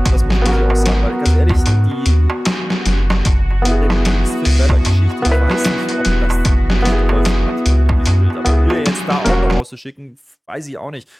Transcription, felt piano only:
X:1
M:4/4
L:1/8
Q:"Swing 16ths" 1/4=75
K:F#mix
V:1 name="Felt piano"
[B,Fc] [B,FA]6- [B,FA] | z [B,EG]4 [B,EB]3- | [B,EB] [B,EG]4 [B,EG] z [A,CF] |]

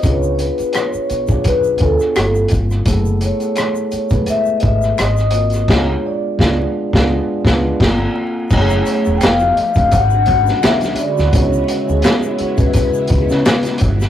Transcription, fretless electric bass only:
X:1
M:4/4
L:1/16
Q:"Swing 16ths" 1/4=85
K:C#phr
V:1 name="Fretless electric bass" clef=bass
C,,3 z3 B,,,2 B,,,2 D,, z =G,,,2 G,,,2 | F,,,3 z4 B,,, z2 G,,,2 G,,,4 | C,,2 z2 C,,2 z C,,2 z C,,2 =G,,,2 z2 | F,,,2 z E,,, =F,,,2 z F,,, G,,,4 B,,,2 z D,, |
C,,2 z D,, z3 C,,2 z C,, C, z2 =G,,,2 |]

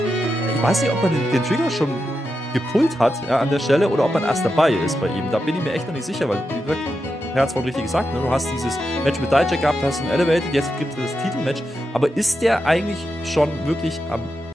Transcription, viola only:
X:1
M:3/4
L:1/8
Q:1/4=165
K:E
V:1 name="Viola" clef=bass
F E2 ^A c A | F D2 G F E | D4- D z | G,6 |
E,2 F,2 G,2 | F,4 G,2- | G,4 F,2 | E,2 G,4 |
B,2 A,2 C2 | B,2 F,2 G,2 | E,2 G,2 F, z | G,6- |
G,6 |]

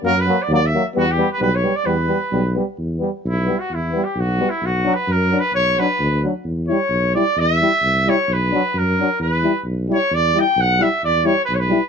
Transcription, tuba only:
X:1
M:2/4
L:1/8
Q:1/4=131
K:none
V:1 name="Tuba" clef=bass
^F,,2 ^D,,2 | E,,2 B,,,2 | E,,2 B,,,2 | E,,2 B,,,2 |
E,,2 B,,,2 | B,,,2 ^F,,2 | B,,,2 D,,2 | E,,2 B,,,2 |
E,,2 C,,2 | B,,,2 ^F,,2 | E,,2 B,,,2 | E,,2 B,,,2 |
E,,2 B,,,2 |]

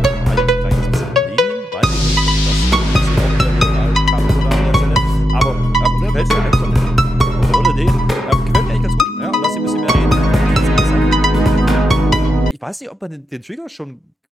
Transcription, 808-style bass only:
X:1
M:4/4
L:1/16
Q:1/4=134
K:G#m
V:1 name="808-style bass" clef=bass
E,,,2 E,,,4 E,,,2 z8 | G,,,6- G,,, B,,,3/2 G,,,3/2 G,,,2 G,,,2 G,,,2 | G,,,6 G,,,4 G,,,2 G,,,4 | E,,,8- E,,,2 E,,,2 E,,,2 E,,,2 |
E,,,2 E,,,4 E,,,2 z2 E,,,2 E,,,4 | z8 z/2 G,,,3/2 G,,,2 G,,,2 G,,,2 | G,,,6 G,,,4 G,,,2 G,,,4 |]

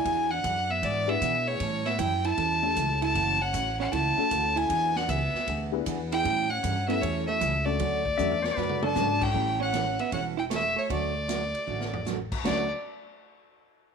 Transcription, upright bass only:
X:1
M:4/4
L:1/8
Q:"Swing" 1/4=155
K:D
V:1 name="Upright bass" clef=bass
E,,2 F,,2 ^G,,2 B,,2 | A,,2 F,,2 E,,2 C,,2 | F,,,2 A,,,2 C,, z D,,2 | E,,2 C,, z D,,2 E,,2 |
A,,2 G,,2 E,,2 C,,2 | D,,2 E,,2 F,,2 ^G,,2 | A,,,4 E,,,4 | D,,4 A,,,4 |
D,, z6 z |]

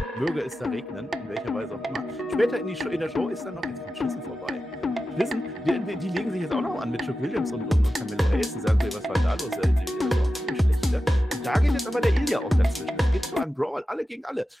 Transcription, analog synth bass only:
X:1
M:4/4
L:1/16
Q:"Swing 16ths" 1/4=125
K:Ebm
V:1 name="Analog synth bass" clef=bass
z E,,, z E,,, z3 E,,, G,,, E,,, E,,, z2 E,,, G,,, z | z E,,, z E,,, z3 E,,, G,,, E,,, E,,, z2 E,,, G,,, z | z E,,, z E,,, z3 E,,, G,,, E,,, E,,, z2 E,,, G,,, z | z E,,, z E,,, z3 E,,, G,,, E,,, E,,, z2 E,,, G,,, z |
z16 | z16 | z16 |]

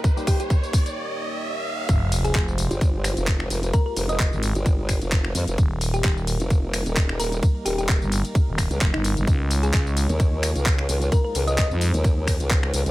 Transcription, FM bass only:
X:1
M:4/4
L:1/16
Q:"Swing 16ths" 1/4=130
K:Fm
V:1 name="FM bass" clef=bass
z16 | F,,,4 F,,,3 z8 z | z4 z A,,,2 z8 z | E,,,4 E,,,3 z8 z |
z4 z G,,,2 z2 E,,,2 z F,,, G,,,2 G,,, | D,,4 D,,3 z8 z | z4 z F,,2 z8 z |]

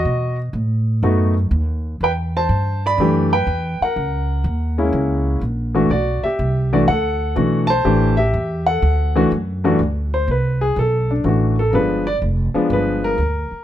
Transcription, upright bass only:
X:1
M:4/4
L:1/8
Q:"Swing" 1/4=123
K:Ador
V:1 name="Upright bass" clef=bass
B,,2 A,,2 F,,2 ^D,,2 | E,,2 G,,2 F,,2 E,, z | ^C,,2 _E,,2 C,,2 ^A,,,2 | B,,, z C,,2 D,,2 B,,,2 |
A,,,2 E,,2 D,,2 F,,2 | D,,2 C,,2 B,,,2 A,,,2 | G,,,2 =F,,, z G,,,2 D,, z |]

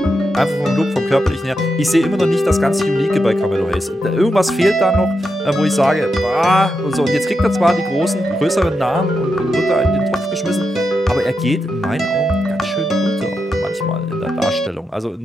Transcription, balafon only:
X:1
M:4/4
L:1/16
Q:1/4=98
K:Glyd
V:1 name="Balafon"
E/2 z/2 d2 A d A2 B2 z3 G3 B- | B d2 A d A e B2 A3 G3 B- | B z2 A2 A e B2 A3 G3 B- | B f/2 e/2 f/2 g/2 f/2 e/2 d/2 B/2 c/2 d/2 e/2 d/2 c/2 B/2 A/2 B/2 c/2 B/2 A/2 G/2 A/2 G/2 F/2 G/2 E/2 F/2 G/2 F/2 E/2 G/2- |
G/2 z/2 d2 A D A e B2 A3 G3 B- | B d2 A D A e3 A3 G3 z |]
V:2 name="Balafon" clef=bass
G,2 z2 G,2 z G z2 E,2 z B,2 z | G,2 z2 G,2 z G z2 E,2 z B,2 z | G,2 z2 G,2 z G z2 E,2 z B,2 z | G,2 z2 G,2 z G z2 E,2 z B,2 z |
G,2 z2 G,2 z G z2 E,2 z B,2 z | G,2 z2 G,2 z G z2 E,2 z B,2 z |]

